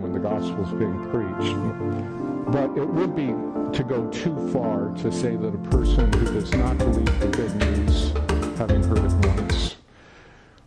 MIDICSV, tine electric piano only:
0, 0, Header, 1, 2, 480
1, 0, Start_track
1, 0, Tempo, 540541
1, 1235, Time_signature, 4, 2, 24, 8
1, 8601, End_track
2, 0, Start_track
2, 0, Title_t, "Tine electric piano"
2, 0, Program_c, 0, 4
2, 32, Note_on_c, 0, 57, 78
2, 33, Note_on_c, 0, 60, 76
2, 35, Note_on_c, 0, 65, 73
2, 36, Note_on_c, 0, 69, 87
2, 202, Note_off_c, 0, 57, 0
2, 202, Note_off_c, 0, 60, 0
2, 203, Note_off_c, 0, 65, 0
2, 204, Note_off_c, 0, 69, 0
2, 271, Note_on_c, 0, 57, 96
2, 273, Note_on_c, 0, 60, 90
2, 275, Note_on_c, 0, 65, 91
2, 277, Note_on_c, 0, 69, 107
2, 442, Note_off_c, 0, 57, 0
2, 442, Note_off_c, 0, 60, 0
2, 443, Note_off_c, 0, 65, 0
2, 444, Note_off_c, 0, 69, 0
2, 636, Note_on_c, 0, 57, 76
2, 638, Note_on_c, 0, 60, 70
2, 640, Note_on_c, 0, 65, 70
2, 642, Note_on_c, 0, 69, 82
2, 801, Note_off_c, 0, 57, 0
2, 801, Note_off_c, 0, 60, 0
2, 802, Note_off_c, 0, 65, 0
2, 803, Note_off_c, 0, 69, 0
2, 1231, Note_on_c, 0, 43, 91
2, 1233, Note_on_c, 0, 58, 87
2, 1234, Note_on_c, 0, 62, 86
2, 1235, Note_on_c, 0, 65, 86
2, 1237, Note_on_c, 0, 69, 102
2, 1401, Note_off_c, 0, 43, 0
2, 1402, Note_off_c, 0, 58, 0
2, 1403, Note_off_c, 0, 62, 0
2, 1404, Note_off_c, 0, 65, 0
2, 1404, Note_off_c, 0, 69, 0
2, 1596, Note_on_c, 0, 43, 79
2, 1598, Note_on_c, 0, 58, 74
2, 1599, Note_on_c, 0, 62, 72
2, 1600, Note_on_c, 0, 65, 75
2, 1602, Note_on_c, 0, 69, 85
2, 1760, Note_off_c, 0, 43, 0
2, 1761, Note_off_c, 0, 58, 0
2, 1762, Note_off_c, 0, 62, 0
2, 1762, Note_off_c, 0, 65, 0
2, 1763, Note_off_c, 0, 69, 0
2, 1951, Note_on_c, 0, 60, 77
2, 1953, Note_on_c, 0, 62, 75
2, 1955, Note_on_c, 0, 63, 74
2, 1957, Note_on_c, 0, 67, 89
2, 2122, Note_off_c, 0, 60, 0
2, 2122, Note_off_c, 0, 62, 0
2, 2123, Note_off_c, 0, 63, 0
2, 2124, Note_off_c, 0, 67, 0
2, 2191, Note_on_c, 0, 60, 98
2, 2192, Note_on_c, 0, 62, 90
2, 2194, Note_on_c, 0, 63, 89
2, 2195, Note_on_c, 0, 67, 106
2, 2361, Note_off_c, 0, 60, 0
2, 2362, Note_off_c, 0, 62, 0
2, 2363, Note_off_c, 0, 63, 0
2, 2364, Note_off_c, 0, 67, 0
2, 2556, Note_on_c, 0, 60, 76
2, 2558, Note_on_c, 0, 62, 70
2, 2560, Note_on_c, 0, 63, 68
2, 2562, Note_on_c, 0, 67, 81
2, 2721, Note_off_c, 0, 60, 0
2, 2721, Note_off_c, 0, 62, 0
2, 2722, Note_off_c, 0, 63, 0
2, 2723, Note_off_c, 0, 67, 0
2, 2911, Note_on_c, 0, 57, 81
2, 2913, Note_on_c, 0, 62, 71
2, 2915, Note_on_c, 0, 65, 67
2, 2917, Note_on_c, 0, 69, 85
2, 3081, Note_off_c, 0, 57, 0
2, 3082, Note_off_c, 0, 62, 0
2, 3083, Note_off_c, 0, 65, 0
2, 3084, Note_off_c, 0, 69, 0
2, 3153, Note_on_c, 0, 57, 97
2, 3154, Note_on_c, 0, 62, 88
2, 3156, Note_on_c, 0, 65, 86
2, 3157, Note_on_c, 0, 69, 100
2, 3322, Note_off_c, 0, 57, 0
2, 3323, Note_off_c, 0, 62, 0
2, 3324, Note_off_c, 0, 65, 0
2, 3325, Note_off_c, 0, 69, 0
2, 3517, Note_on_c, 0, 57, 77
2, 3519, Note_on_c, 0, 62, 75
2, 3521, Note_on_c, 0, 65, 71
2, 3522, Note_on_c, 0, 69, 87
2, 3681, Note_off_c, 0, 57, 0
2, 3682, Note_off_c, 0, 62, 0
2, 3683, Note_off_c, 0, 65, 0
2, 3684, Note_off_c, 0, 69, 0
2, 3874, Note_on_c, 0, 57, 78
2, 3876, Note_on_c, 0, 60, 74
2, 3877, Note_on_c, 0, 65, 74
2, 3879, Note_on_c, 0, 69, 89
2, 4043, Note_off_c, 0, 57, 0
2, 4044, Note_off_c, 0, 60, 0
2, 4045, Note_off_c, 0, 65, 0
2, 4046, Note_off_c, 0, 69, 0
2, 4113, Note_on_c, 0, 57, 98
2, 4115, Note_on_c, 0, 60, 92
2, 4116, Note_on_c, 0, 65, 86
2, 4118, Note_on_c, 0, 69, 109
2, 4282, Note_off_c, 0, 57, 0
2, 4283, Note_off_c, 0, 60, 0
2, 4284, Note_off_c, 0, 65, 0
2, 4285, Note_off_c, 0, 69, 0
2, 4478, Note_on_c, 0, 57, 74
2, 4480, Note_on_c, 0, 60, 68
2, 4482, Note_on_c, 0, 65, 68
2, 4484, Note_on_c, 0, 69, 80
2, 4641, Note_off_c, 0, 57, 0
2, 4642, Note_off_c, 0, 60, 0
2, 4643, Note_off_c, 0, 65, 0
2, 4645, Note_off_c, 0, 69, 0
2, 5073, Note_on_c, 0, 58, 97
2, 5075, Note_on_c, 0, 62, 83
2, 5077, Note_on_c, 0, 65, 83
2, 5079, Note_on_c, 0, 69, 101
2, 5242, Note_off_c, 0, 58, 0
2, 5244, Note_off_c, 0, 62, 0
2, 5245, Note_off_c, 0, 65, 0
2, 5246, Note_off_c, 0, 69, 0
2, 5438, Note_on_c, 0, 58, 82
2, 5440, Note_on_c, 0, 62, 68
2, 5441, Note_on_c, 0, 65, 74
2, 5443, Note_on_c, 0, 69, 84
2, 5601, Note_off_c, 0, 58, 0
2, 5602, Note_off_c, 0, 62, 0
2, 5603, Note_off_c, 0, 65, 0
2, 5604, Note_off_c, 0, 69, 0
2, 5793, Note_on_c, 0, 60, 80
2, 5794, Note_on_c, 0, 62, 75
2, 5796, Note_on_c, 0, 63, 75
2, 5798, Note_on_c, 0, 67, 91
2, 5962, Note_off_c, 0, 60, 0
2, 5963, Note_off_c, 0, 62, 0
2, 5964, Note_off_c, 0, 63, 0
2, 5965, Note_off_c, 0, 67, 0
2, 6032, Note_on_c, 0, 60, 98
2, 6034, Note_on_c, 0, 62, 88
2, 6036, Note_on_c, 0, 63, 86
2, 6038, Note_on_c, 0, 67, 108
2, 6202, Note_off_c, 0, 60, 0
2, 6203, Note_off_c, 0, 62, 0
2, 6204, Note_off_c, 0, 63, 0
2, 6205, Note_off_c, 0, 67, 0
2, 6396, Note_on_c, 0, 60, 76
2, 6398, Note_on_c, 0, 62, 66
2, 6400, Note_on_c, 0, 63, 72
2, 6402, Note_on_c, 0, 67, 79
2, 6560, Note_off_c, 0, 60, 0
2, 6561, Note_off_c, 0, 62, 0
2, 6562, Note_off_c, 0, 63, 0
2, 6563, Note_off_c, 0, 67, 0
2, 6753, Note_on_c, 0, 57, 79
2, 6755, Note_on_c, 0, 62, 70
2, 6757, Note_on_c, 0, 65, 70
2, 6759, Note_on_c, 0, 69, 85
2, 6923, Note_off_c, 0, 57, 0
2, 6923, Note_off_c, 0, 62, 0
2, 6924, Note_off_c, 0, 65, 0
2, 6925, Note_off_c, 0, 69, 0
2, 6992, Note_on_c, 0, 57, 90
2, 6994, Note_on_c, 0, 62, 84
2, 6996, Note_on_c, 0, 65, 83
2, 6998, Note_on_c, 0, 69, 104
2, 7162, Note_off_c, 0, 57, 0
2, 7163, Note_off_c, 0, 62, 0
2, 7164, Note_off_c, 0, 65, 0
2, 7165, Note_off_c, 0, 69, 0
2, 7358, Note_on_c, 0, 57, 82
2, 7360, Note_on_c, 0, 62, 72
2, 7361, Note_on_c, 0, 65, 74
2, 7364, Note_on_c, 0, 69, 84
2, 7521, Note_off_c, 0, 57, 0
2, 7522, Note_off_c, 0, 62, 0
2, 7523, Note_off_c, 0, 65, 0
2, 7524, Note_off_c, 0, 69, 0
2, 7714, Note_on_c, 0, 57, 81
2, 7716, Note_on_c, 0, 60, 71
2, 7717, Note_on_c, 0, 65, 77
2, 7719, Note_on_c, 0, 69, 93
2, 7883, Note_off_c, 0, 57, 0
2, 7884, Note_off_c, 0, 60, 0
2, 7885, Note_off_c, 0, 65, 0
2, 7885, Note_off_c, 0, 69, 0
2, 7953, Note_on_c, 0, 57, 102
2, 7955, Note_on_c, 0, 60, 89
2, 7957, Note_on_c, 0, 65, 85
2, 7959, Note_on_c, 0, 69, 108
2, 8122, Note_off_c, 0, 57, 0
2, 8124, Note_off_c, 0, 60, 0
2, 8124, Note_off_c, 0, 65, 0
2, 8125, Note_off_c, 0, 69, 0
2, 8318, Note_on_c, 0, 57, 76
2, 8320, Note_on_c, 0, 60, 70
2, 8322, Note_on_c, 0, 65, 69
2, 8323, Note_on_c, 0, 69, 84
2, 8481, Note_off_c, 0, 57, 0
2, 8482, Note_off_c, 0, 60, 0
2, 8483, Note_off_c, 0, 65, 0
2, 8484, Note_off_c, 0, 69, 0
2, 8601, End_track
0, 0, End_of_file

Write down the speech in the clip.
when the gospel is being preached. But it would be to go too far to say that a person who does not believe the good news, having heard it once,